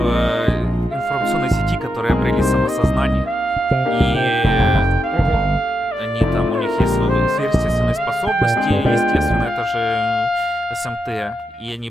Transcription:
X:1
M:4/4
L:1/16
Q:1/4=102
K:Bbmix
V:1 name="Flugelhorn"
e4 z2 f6 B4 | c2 e4 f6 g2 g2- | g2 f6 d4 B4 | c2 e4 f2 g4 g4 |
f12- f2 z2 |]
V:2 name="Grand piano"
[A,CEF]6 z2 [A,CEF]6 [A,CEA]2 | [B,CEG]8 z2 [B,DEG]4 [=A,CEG]2- | [=A,CEG]6 z4 [A,CE_F=F]4 [D,_A,CG]2- | [D,A,CG]6 z4 [A,CDA]2 [A,_CDF]4 |
z16 |]
V:3 name="Slap bass" clef=bass
B,,,2 z B,,, B,,,2 z4 A,,,2 z2 _C,,2 | C,,2 z C,, C,,2 z3 C, z C,, C, z F,,, _F,,, | F,,,2 z F,,, G,,,2 z4 F,,,2 z2 B,,,2- | B,,,2 z B,,, B,,,2 z3 B,, z G,, B,, z D,, =A,,, |
z16 |]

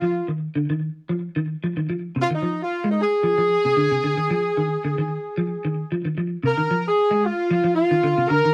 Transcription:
X:1
M:4/4
L:1/16
Q:"Swing 16ths" 1/4=112
K:Fdor
V:1 name="Horn section"
F2 z12 z2 | F E2 F2 E A8- A2- | A12 z4 | B3 A3 F4 F4 B2 |]
V:2 name="Clean electric guitar" clef=bass
F,2 E,2 D, E,2 z F,2 E,2 F, E, F,2 | C, E, F,2 z A,2 z F, F,2 C, D, C, D, E, | F,2 E,2 D, E,2 z F,2 E,2 F, E, F,2 | C, E, F,2 z A,2 z F, F,2 E, D, C, D, E, |]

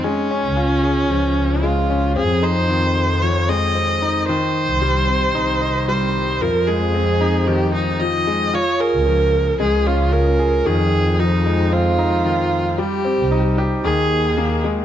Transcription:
X:1
M:4/4
L:1/16
Q:1/4=113
K:Fm
V:1 name="Viola"
D12 F4 | A2 c6 d2 e6 | c12 c4 | B2 A6 G2 E2 e4 |
d2 B6 A2 F2 B4 | A4 E4 F8 | G6 z2 A6 z2 |]
V:2 name="Upright piano"
A,2 D2 F2 A2 F,2 z2 A,2 D2 | C2 E2 E,2 z2 F,2 A,2 C2 E2 | E,2 z2 G,2 C2 E2 e2 G,2 z2 | F,2 A,2 C2 E2 E,2 z2 F,2 A,2 |
F2 A2 F,2 z2 A,2 D2 F2 A2 | E,2 z2 F,2 A,2 C2 E2 E,2 z2 | G,2 C2 E2 G2 E,2 z2 B,2 A,2 |]
V:3 name="Double bass section" clef=bass
z3 D,,4- D,, D,,8 | F,,16 | z3 C,,4- C,, C,,8 | F,,16 |
z3 D,,4- D,, D,,8 | F,,16 | z3 C,,4- C,, E,,8 |]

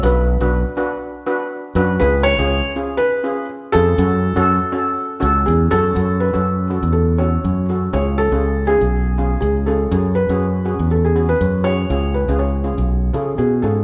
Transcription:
X:1
M:4/4
L:1/16
Q:"Swing 16ths" 1/4=121
K:F#m
V:1 name="Felt piano"
B6 z8 z2 | B2 c4 z2 B4 z2 A2- | A12 G2 A2- | A2 B4 z2 A2 c4 z2 |
c2 A4 G6 G2 A2- | A2 B6 A G2 B3 c2- | c2 B2 c6 A2 G2 A2 |]
V:2 name="Steel pan"
[DFB]2 z [DFB]2 z [DFB]2 z2 [DFB]2 z2 [DFB] z | [C^EG]2 z [CEG]2 z [CEG]2 z2 [CEG]2 z2 [CEG] z | [CFA]2 z [CFA]2 z [CFA]2 z2 [CFA]2 z2 [CFA] z | [CFA]2 z [CFA]2 z [CFA]2 z2 [CFA]2 z2 [CFA] z |
[C^EG]2 z [CEG]2 z [CEG]2 z2 [CEG]2 z2 [CEG] z | [CFG]2 z [CFG]2 z [CFG]2 z2 [CFG]2 z2 [CFG] z | [C^EG]2 z [CEG]2 z [CEG]2 z2 [CEG]2 z2 [CEG] z |]
V:3 name="Fingered electric bass" clef=bass
B,,,3 B,,,2 z8 z F,,2 | C,,3 C,,2 z8 z ^E,,2 | F,,3 F,,2 z4 z C,,2 E,,2 F,,2 | F,,3 F,,4 E,,4- E,, F,,4 |
C,,3 C,,4 B,,,4- B,,, C,,4 | F,,3 F,,4 E,,4- E,, F,,4 | C,,3 C,,4 B,,,3 C,2 B,,2 G,,2 |]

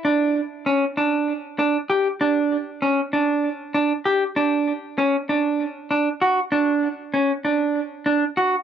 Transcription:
X:1
M:7/8
L:1/8
Q:1/4=97
K:D
V:1 name="Clean electric guitar"
D2 C D2 D G | D2 C D2 D G | D2 C D2 D F | D2 C D2 D F |]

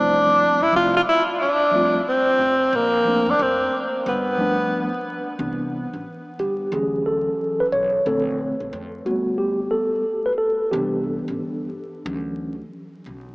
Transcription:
X:1
M:4/4
L:1/16
Q:"Swing 16ths" 1/4=90
K:Flyd
V:1 name="Tenor saxophone"
D3 E F F E2 D4 C4 | _B,3 D C2 z2 =B,6 z2 | [K:Clyd] z16 | z16 |
z16 |]
V:2 name="Tine electric piano"
[F,G,A,CE]2 z2 [F,G,A,CE]2 z4 [F,G,A,CF]2 z4 | z2 [F,A,_B,CD]2 z6 [F,G,A,=B,D]2 z4 | [K:Clyd] z6 G2 _A2 =A3 B ^c2 | A2 z4 F2 G2 A3 B A2 |
G2 z12 z2 |]
V:3 name="Tine electric piano"
z16 | z16 | [K:Clyd] [E,B,D]2 z6 [E,F,^C]6 z2 | [D,A,C]2 z4 [G,A,B,]6 z4 |
[E,B,D]6 z2 [E,F,^C]2 z6 |]
V:4 name="Upright bass" clef=bass
F,,,3 A,,, C,,2 z8 F,,,2 | _B,,,3 F,, F,,2 z2 G,,,4 z4 | [K:Clyd] C,,3 A,,, z2 G,,,2 D,,4 z2 B,,,2 | _B,,,3 B,,, =F,,2 G,,,4 z6 |
C,,3 A,,, G,,,2 z2 D,,4 z2 B,,,2 |]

